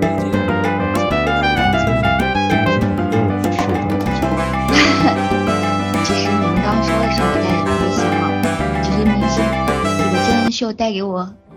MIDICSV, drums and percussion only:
0, 0, Header, 1, 2, 480
1, 0, Start_track
1, 0, Key_signature, 0, "major"
1, 0, Tempo, 311688
1, 989, Time_signature, 4, 2, 24, 8
1, 16139, End_track
2, 0, Start_track
2, 0, Title_t, "Drums"
2, 36, Note_on_c, 9, 56, 113
2, 36, Note_on_c, 9, 75, 65
2, 37, Note_on_c, 9, 63, 38
2, 37, Note_on_c, 9, 64, 90
2, 37, Note_on_c, 9, 68, 110
2, 190, Note_off_c, 9, 56, 0
2, 190, Note_off_c, 9, 75, 0
2, 191, Note_off_c, 9, 63, 0
2, 191, Note_off_c, 9, 64, 0
2, 191, Note_off_c, 9, 68, 0
2, 277, Note_on_c, 9, 63, 33
2, 277, Note_on_c, 9, 64, 64
2, 431, Note_off_c, 9, 63, 0
2, 431, Note_off_c, 9, 64, 0
2, 503, Note_on_c, 9, 56, 74
2, 516, Note_on_c, 9, 63, 89
2, 521, Note_on_c, 9, 66, 90
2, 521, Note_on_c, 9, 68, 82
2, 657, Note_off_c, 9, 56, 0
2, 670, Note_off_c, 9, 63, 0
2, 675, Note_off_c, 9, 66, 0
2, 675, Note_off_c, 9, 68, 0
2, 747, Note_on_c, 9, 63, 81
2, 901, Note_off_c, 9, 63, 0
2, 981, Note_on_c, 9, 56, 120
2, 990, Note_on_c, 9, 75, 68
2, 992, Note_on_c, 9, 63, 39
2, 998, Note_on_c, 9, 68, 110
2, 1135, Note_off_c, 9, 56, 0
2, 1144, Note_off_c, 9, 75, 0
2, 1146, Note_off_c, 9, 63, 0
2, 1152, Note_off_c, 9, 68, 0
2, 1235, Note_on_c, 9, 63, 39
2, 1389, Note_off_c, 9, 63, 0
2, 1468, Note_on_c, 9, 56, 73
2, 1469, Note_on_c, 9, 63, 96
2, 1474, Note_on_c, 9, 66, 56
2, 1474, Note_on_c, 9, 68, 88
2, 1622, Note_off_c, 9, 56, 0
2, 1623, Note_off_c, 9, 63, 0
2, 1628, Note_off_c, 9, 66, 0
2, 1628, Note_off_c, 9, 68, 0
2, 1708, Note_on_c, 9, 56, 69
2, 1714, Note_on_c, 9, 63, 36
2, 1862, Note_off_c, 9, 56, 0
2, 1868, Note_off_c, 9, 63, 0
2, 1949, Note_on_c, 9, 75, 57
2, 1951, Note_on_c, 9, 68, 99
2, 1952, Note_on_c, 9, 56, 110
2, 1956, Note_on_c, 9, 63, 34
2, 2103, Note_off_c, 9, 75, 0
2, 2105, Note_off_c, 9, 68, 0
2, 2106, Note_off_c, 9, 56, 0
2, 2110, Note_off_c, 9, 63, 0
2, 2192, Note_on_c, 9, 63, 34
2, 2346, Note_off_c, 9, 63, 0
2, 2416, Note_on_c, 9, 56, 74
2, 2422, Note_on_c, 9, 75, 62
2, 2426, Note_on_c, 9, 63, 78
2, 2432, Note_on_c, 9, 66, 81
2, 2432, Note_on_c, 9, 68, 94
2, 2570, Note_off_c, 9, 56, 0
2, 2576, Note_off_c, 9, 75, 0
2, 2580, Note_off_c, 9, 63, 0
2, 2586, Note_off_c, 9, 66, 0
2, 2586, Note_off_c, 9, 68, 0
2, 2659, Note_on_c, 9, 56, 82
2, 2666, Note_on_c, 9, 68, 80
2, 2813, Note_off_c, 9, 56, 0
2, 2820, Note_off_c, 9, 68, 0
2, 2881, Note_on_c, 9, 56, 123
2, 2904, Note_on_c, 9, 63, 34
2, 3035, Note_off_c, 9, 56, 0
2, 3058, Note_off_c, 9, 63, 0
2, 3134, Note_on_c, 9, 75, 68
2, 3139, Note_on_c, 9, 63, 35
2, 3153, Note_on_c, 9, 68, 114
2, 3288, Note_off_c, 9, 75, 0
2, 3293, Note_off_c, 9, 63, 0
2, 3307, Note_off_c, 9, 68, 0
2, 3379, Note_on_c, 9, 56, 72
2, 3384, Note_on_c, 9, 63, 100
2, 3402, Note_on_c, 9, 66, 61
2, 3402, Note_on_c, 9, 68, 69
2, 3533, Note_off_c, 9, 56, 0
2, 3538, Note_off_c, 9, 63, 0
2, 3556, Note_off_c, 9, 66, 0
2, 3556, Note_off_c, 9, 68, 0
2, 3844, Note_on_c, 9, 56, 112
2, 3854, Note_on_c, 9, 75, 68
2, 3867, Note_on_c, 9, 63, 34
2, 3867, Note_on_c, 9, 64, 87
2, 3870, Note_on_c, 9, 68, 108
2, 3998, Note_off_c, 9, 56, 0
2, 4008, Note_off_c, 9, 75, 0
2, 4021, Note_off_c, 9, 63, 0
2, 4021, Note_off_c, 9, 64, 0
2, 4024, Note_off_c, 9, 68, 0
2, 4103, Note_on_c, 9, 63, 30
2, 4103, Note_on_c, 9, 64, 74
2, 4257, Note_off_c, 9, 63, 0
2, 4257, Note_off_c, 9, 64, 0
2, 4331, Note_on_c, 9, 56, 78
2, 4341, Note_on_c, 9, 63, 89
2, 4350, Note_on_c, 9, 66, 84
2, 4350, Note_on_c, 9, 68, 82
2, 4485, Note_off_c, 9, 56, 0
2, 4495, Note_off_c, 9, 63, 0
2, 4504, Note_off_c, 9, 66, 0
2, 4504, Note_off_c, 9, 68, 0
2, 4582, Note_on_c, 9, 63, 86
2, 4736, Note_off_c, 9, 63, 0
2, 4809, Note_on_c, 9, 56, 116
2, 4815, Note_on_c, 9, 75, 63
2, 4823, Note_on_c, 9, 68, 106
2, 4826, Note_on_c, 9, 63, 40
2, 4963, Note_off_c, 9, 56, 0
2, 4969, Note_off_c, 9, 75, 0
2, 4977, Note_off_c, 9, 68, 0
2, 4980, Note_off_c, 9, 63, 0
2, 5058, Note_on_c, 9, 63, 39
2, 5212, Note_off_c, 9, 63, 0
2, 5297, Note_on_c, 9, 63, 100
2, 5303, Note_on_c, 9, 56, 69
2, 5313, Note_on_c, 9, 66, 62
2, 5313, Note_on_c, 9, 68, 85
2, 5451, Note_off_c, 9, 63, 0
2, 5457, Note_off_c, 9, 56, 0
2, 5467, Note_off_c, 9, 66, 0
2, 5467, Note_off_c, 9, 68, 0
2, 5524, Note_on_c, 9, 56, 72
2, 5524, Note_on_c, 9, 60, 100
2, 5547, Note_on_c, 9, 65, 106
2, 5678, Note_off_c, 9, 56, 0
2, 5678, Note_off_c, 9, 60, 0
2, 5687, Note_on_c, 9, 60, 99
2, 5701, Note_off_c, 9, 65, 0
2, 5765, Note_on_c, 9, 56, 115
2, 5779, Note_on_c, 9, 65, 86
2, 5779, Note_on_c, 9, 68, 108
2, 5780, Note_on_c, 9, 63, 36
2, 5780, Note_on_c, 9, 75, 67
2, 5841, Note_off_c, 9, 60, 0
2, 5919, Note_off_c, 9, 56, 0
2, 5933, Note_off_c, 9, 65, 0
2, 5933, Note_off_c, 9, 68, 0
2, 5934, Note_off_c, 9, 63, 0
2, 5934, Note_off_c, 9, 75, 0
2, 6002, Note_on_c, 9, 61, 120
2, 6013, Note_on_c, 9, 63, 32
2, 6032, Note_on_c, 9, 65, 81
2, 6156, Note_off_c, 9, 61, 0
2, 6167, Note_off_c, 9, 63, 0
2, 6172, Note_on_c, 9, 61, 91
2, 6186, Note_off_c, 9, 65, 0
2, 6249, Note_on_c, 9, 56, 82
2, 6251, Note_on_c, 9, 63, 88
2, 6264, Note_on_c, 9, 66, 69
2, 6264, Note_on_c, 9, 68, 98
2, 6266, Note_on_c, 9, 75, 62
2, 6326, Note_off_c, 9, 61, 0
2, 6331, Note_on_c, 9, 61, 86
2, 6403, Note_off_c, 9, 56, 0
2, 6405, Note_off_c, 9, 63, 0
2, 6418, Note_off_c, 9, 66, 0
2, 6418, Note_off_c, 9, 68, 0
2, 6420, Note_off_c, 9, 75, 0
2, 6485, Note_off_c, 9, 61, 0
2, 6502, Note_on_c, 9, 56, 75
2, 6502, Note_on_c, 9, 61, 96
2, 6509, Note_on_c, 9, 66, 85
2, 6509, Note_on_c, 9, 68, 84
2, 6646, Note_off_c, 9, 61, 0
2, 6646, Note_on_c, 9, 61, 101
2, 6656, Note_off_c, 9, 56, 0
2, 6663, Note_off_c, 9, 66, 0
2, 6663, Note_off_c, 9, 68, 0
2, 6729, Note_on_c, 9, 63, 39
2, 6800, Note_off_c, 9, 61, 0
2, 6883, Note_off_c, 9, 63, 0
2, 6970, Note_on_c, 9, 63, 35
2, 6983, Note_on_c, 9, 75, 73
2, 6984, Note_on_c, 9, 68, 110
2, 7124, Note_off_c, 9, 63, 0
2, 7137, Note_off_c, 9, 75, 0
2, 7138, Note_off_c, 9, 68, 0
2, 7214, Note_on_c, 9, 63, 101
2, 7223, Note_on_c, 9, 66, 65
2, 7223, Note_on_c, 9, 68, 77
2, 7368, Note_off_c, 9, 63, 0
2, 7377, Note_off_c, 9, 66, 0
2, 7377, Note_off_c, 9, 68, 0
2, 7703, Note_on_c, 9, 63, 37
2, 7703, Note_on_c, 9, 64, 91
2, 7707, Note_on_c, 9, 68, 119
2, 7711, Note_on_c, 9, 75, 66
2, 7857, Note_off_c, 9, 63, 0
2, 7857, Note_off_c, 9, 64, 0
2, 7861, Note_off_c, 9, 68, 0
2, 7865, Note_off_c, 9, 75, 0
2, 7943, Note_on_c, 9, 63, 34
2, 8097, Note_off_c, 9, 63, 0
2, 8182, Note_on_c, 9, 63, 76
2, 8189, Note_on_c, 9, 66, 75
2, 8189, Note_on_c, 9, 68, 82
2, 8336, Note_off_c, 9, 63, 0
2, 8343, Note_off_c, 9, 66, 0
2, 8343, Note_off_c, 9, 68, 0
2, 8421, Note_on_c, 9, 63, 84
2, 8575, Note_off_c, 9, 63, 0
2, 8669, Note_on_c, 9, 63, 37
2, 8672, Note_on_c, 9, 68, 110
2, 8673, Note_on_c, 9, 75, 71
2, 8823, Note_off_c, 9, 63, 0
2, 8826, Note_off_c, 9, 68, 0
2, 8827, Note_off_c, 9, 75, 0
2, 8912, Note_on_c, 9, 63, 37
2, 9066, Note_off_c, 9, 63, 0
2, 9144, Note_on_c, 9, 63, 99
2, 9151, Note_on_c, 9, 66, 65
2, 9151, Note_on_c, 9, 68, 79
2, 9298, Note_off_c, 9, 63, 0
2, 9305, Note_off_c, 9, 66, 0
2, 9305, Note_off_c, 9, 68, 0
2, 9393, Note_on_c, 9, 63, 35
2, 9547, Note_off_c, 9, 63, 0
2, 9627, Note_on_c, 9, 68, 106
2, 9633, Note_on_c, 9, 63, 39
2, 9635, Note_on_c, 9, 75, 57
2, 9781, Note_off_c, 9, 68, 0
2, 9787, Note_off_c, 9, 63, 0
2, 9789, Note_off_c, 9, 75, 0
2, 9871, Note_on_c, 9, 63, 33
2, 10025, Note_off_c, 9, 63, 0
2, 10112, Note_on_c, 9, 63, 76
2, 10116, Note_on_c, 9, 75, 61
2, 10120, Note_on_c, 9, 66, 76
2, 10120, Note_on_c, 9, 68, 89
2, 10266, Note_off_c, 9, 63, 0
2, 10270, Note_off_c, 9, 75, 0
2, 10274, Note_off_c, 9, 66, 0
2, 10274, Note_off_c, 9, 68, 0
2, 10344, Note_on_c, 9, 63, 72
2, 10346, Note_on_c, 9, 68, 91
2, 10498, Note_off_c, 9, 63, 0
2, 10500, Note_off_c, 9, 68, 0
2, 10584, Note_on_c, 9, 63, 39
2, 10738, Note_off_c, 9, 63, 0
2, 10823, Note_on_c, 9, 63, 36
2, 10827, Note_on_c, 9, 68, 116
2, 10828, Note_on_c, 9, 75, 68
2, 10977, Note_off_c, 9, 63, 0
2, 10981, Note_off_c, 9, 68, 0
2, 10982, Note_off_c, 9, 75, 0
2, 11054, Note_on_c, 9, 63, 101
2, 11068, Note_on_c, 9, 66, 63
2, 11068, Note_on_c, 9, 68, 72
2, 11208, Note_off_c, 9, 63, 0
2, 11222, Note_off_c, 9, 66, 0
2, 11222, Note_off_c, 9, 68, 0
2, 11540, Note_on_c, 9, 63, 38
2, 11540, Note_on_c, 9, 64, 86
2, 11548, Note_on_c, 9, 68, 100
2, 11558, Note_on_c, 9, 75, 67
2, 11694, Note_off_c, 9, 63, 0
2, 11694, Note_off_c, 9, 64, 0
2, 11702, Note_off_c, 9, 68, 0
2, 11712, Note_off_c, 9, 75, 0
2, 11777, Note_on_c, 9, 63, 31
2, 11931, Note_off_c, 9, 63, 0
2, 12021, Note_on_c, 9, 63, 80
2, 12027, Note_on_c, 9, 66, 86
2, 12027, Note_on_c, 9, 68, 91
2, 12175, Note_off_c, 9, 63, 0
2, 12181, Note_off_c, 9, 66, 0
2, 12181, Note_off_c, 9, 68, 0
2, 12262, Note_on_c, 9, 63, 84
2, 12416, Note_off_c, 9, 63, 0
2, 12503, Note_on_c, 9, 68, 108
2, 12513, Note_on_c, 9, 75, 73
2, 12657, Note_off_c, 9, 68, 0
2, 12667, Note_off_c, 9, 75, 0
2, 12746, Note_on_c, 9, 63, 35
2, 12900, Note_off_c, 9, 63, 0
2, 12987, Note_on_c, 9, 66, 62
2, 12987, Note_on_c, 9, 68, 86
2, 12989, Note_on_c, 9, 63, 102
2, 13141, Note_off_c, 9, 66, 0
2, 13141, Note_off_c, 9, 68, 0
2, 13143, Note_off_c, 9, 63, 0
2, 13461, Note_on_c, 9, 75, 60
2, 13466, Note_on_c, 9, 63, 41
2, 13478, Note_on_c, 9, 68, 103
2, 13615, Note_off_c, 9, 75, 0
2, 13620, Note_off_c, 9, 63, 0
2, 13632, Note_off_c, 9, 68, 0
2, 13713, Note_on_c, 9, 63, 31
2, 13867, Note_off_c, 9, 63, 0
2, 13949, Note_on_c, 9, 63, 81
2, 13949, Note_on_c, 9, 75, 62
2, 13963, Note_on_c, 9, 66, 76
2, 13963, Note_on_c, 9, 68, 89
2, 14103, Note_off_c, 9, 63, 0
2, 14103, Note_off_c, 9, 75, 0
2, 14117, Note_off_c, 9, 66, 0
2, 14117, Note_off_c, 9, 68, 0
2, 14190, Note_on_c, 9, 63, 70
2, 14215, Note_on_c, 9, 68, 83
2, 14344, Note_off_c, 9, 63, 0
2, 14369, Note_off_c, 9, 68, 0
2, 14426, Note_on_c, 9, 56, 122
2, 14580, Note_off_c, 9, 56, 0
2, 14667, Note_on_c, 9, 63, 38
2, 14670, Note_on_c, 9, 75, 75
2, 14676, Note_on_c, 9, 68, 112
2, 14821, Note_off_c, 9, 63, 0
2, 14824, Note_off_c, 9, 75, 0
2, 14830, Note_off_c, 9, 68, 0
2, 14904, Note_on_c, 9, 63, 96
2, 14911, Note_on_c, 9, 56, 78
2, 14930, Note_on_c, 9, 66, 67
2, 14930, Note_on_c, 9, 68, 69
2, 15058, Note_off_c, 9, 63, 0
2, 15065, Note_off_c, 9, 56, 0
2, 15084, Note_off_c, 9, 66, 0
2, 15084, Note_off_c, 9, 68, 0
2, 15385, Note_on_c, 9, 63, 39
2, 15385, Note_on_c, 9, 64, 87
2, 15388, Note_on_c, 9, 75, 65
2, 15394, Note_on_c, 9, 56, 110
2, 15408, Note_on_c, 9, 68, 96
2, 15539, Note_off_c, 9, 63, 0
2, 15539, Note_off_c, 9, 64, 0
2, 15542, Note_off_c, 9, 75, 0
2, 15548, Note_off_c, 9, 56, 0
2, 15562, Note_off_c, 9, 68, 0
2, 15622, Note_on_c, 9, 63, 34
2, 15776, Note_off_c, 9, 63, 0
2, 15858, Note_on_c, 9, 56, 72
2, 15866, Note_on_c, 9, 63, 84
2, 15882, Note_on_c, 9, 66, 81
2, 15882, Note_on_c, 9, 68, 82
2, 16012, Note_off_c, 9, 56, 0
2, 16020, Note_off_c, 9, 63, 0
2, 16036, Note_off_c, 9, 66, 0
2, 16036, Note_off_c, 9, 68, 0
2, 16139, End_track
0, 0, End_of_file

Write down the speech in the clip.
对，没错。晶晶呢？晶晶怎么又吃东西去了？其实你们刚说的时候，我在回想啊，其实明星这个真人秀带给我